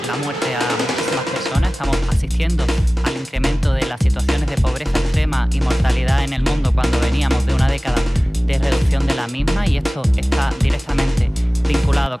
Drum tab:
HH |x---x---x---x-x-x-x-x-xx--------|x---x---x---x---x---x---o---x---|x---x---x---x---x---x-x-x---x---|x---x---x---x---x---x---o---x---|
SD |--o---o-o---o-o-o-o-o-ooo-o-o-o-|--o---o-o-o-----------o-o-----o-|o-o-----o-------o---------o---o-|--o---o-o-o-----------o-o---o---|
BD |o-------------------------------|o-----------o-------------o-----|------------o-------o-----------|o-----------o-------------o-----|

HH |x---x---x---x---x-x-x---x---x---|x---x---x---x---x---x---o---x---|x---x---x---x---x---x-x-x---x---|x---x---x---x---x---x---o---x---|
SD |--o-----o-------o-o-o-o---o---o-|--o---o-o-o-----------o-o-----o-|o-o-----o-------o---------o---o-|--o---o-o-o-----------o-o---o---|
BD |o-----------o-------------------|o-----------o-------------o-----|------------o-------o-----------|o-----------o-------------o-----|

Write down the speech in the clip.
la muerte a muchísimas personas. Estamos asistiendo al incremento de las situaciones de pobreza extrema y mortalidad en el mundo cuando veníamos de una década de reducción de la misma y esto está directamente vinculado